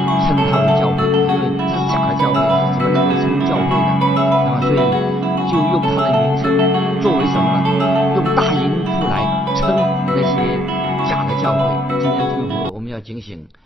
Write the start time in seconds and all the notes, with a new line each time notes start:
Already playing: F#2 C#3
0.08 G#3 E4 G#5 C#6
0.24 C#3
0.38 C#4 A4 C#5 A5
0.53 C#3 G#4 E5 E6
0.68 F#3 A4 F#5 A5
0.83 A3
0.98 C#4 F#4 A4 E6
1.13 F#3 A4 F#5
1.29 G#3 F#4 G#4 F#5
1.44 C#4
1.59 F#3 E4 F#5
1.74 C#3 F#4 G#5
1.89 F#2 G#3 E4 G#5 C#6
2.05 C#3
2.19 C#4 B4 C#5 B5
2.34 C#3 G#4 E5 E6
2.49 F#3 B4 F#5 B5
2.65 B3
2.80 C#4 F#4 B4 E6
2.95 F#3 B4 E5 F#5
3.10 G#3 F#4 G#4 F#5
3.26 C#4
3.41 F#3 E4 F#5
3.56 C#3 F#4 G#5
3.71 G#3 E4 G#5 C#6
3.87 C#3
4.01 C#4 B4 C#5 B5
4.16 C#3 G#4 E5 E6
4.31 F#3 B4 F#5 B5
4.47 B3
4.62 C#4 F#4 B4 E6
4.77 F#3 B4 E5 F#5
4.92 G#3 F#4 G#4 F#5
5.08 C#4
5.23 F#3 E4 F#5
5.37 C#3 F#4 G#5
5.53 F#2 G#3 E4 G#5 C#6
5.69 C#3
5.83 C#4 A4 C#5 A5
5.98 C#3 G#4 E5 E6
6.13 F#3 A4 F#5 A5
6.29 A3
6.44 C#4 F#4 A4 E6
6.59 F#3 A4 E5 F#5
6.74 G#3 F#4 G#4 F#5
6.90 C#4
7.05 F#3 E4 F#5
7.20 C#3 F#4 G#5
7.34 G#3 E4 G#5 C#6
7.50 C#3
7.65 C#4 A4 C#5 A5
7.80 C#3 G#4 E5 E6
7.95 F#3 A4 F#5 A5
8.11 A3
8.25 C#4 F#4 A4 E6
8.41 F#3 A4 E5 F#5
8.56 G#3 F#4 G#4 F#5
8.72 C#4
8.86 F#3 E4 F#5
9.01 C#3 F#4 G#5
9.16 F#2 G#3 E4 G#5 C#6
9.32 C#3
9.47 C#4 B4 C#5 B5
9.62 C#3 G#4 E5 E6
9.77 F#3 B4 F#5 B5
9.93 B3
10.08 C#4 F#4 B4 E6
10.23 F#3 B4 E5 F#5
10.38 G#3 F#4 G#4 F#5
10.53 C#4
10.68 F#3 E4 F#5
10.84 C#3 F#4 G#5
10.99 G#3 E4 G#5 C#6
11.14 C#3
11.29 C#4 B4 C#5 B5
11.44 C#3 G#4 E5 E6
11.59 F#3 B4 F#5 B5
11.75 B3
11.89 C#4 F#4 B4 E6
12.03 F#3 B4 E5 F#5
12.19 G#3 F#4 G#4 F#5
12.35 C#4
12.50 F#3 E4 F#5
12.65 C#3 F#4 G#5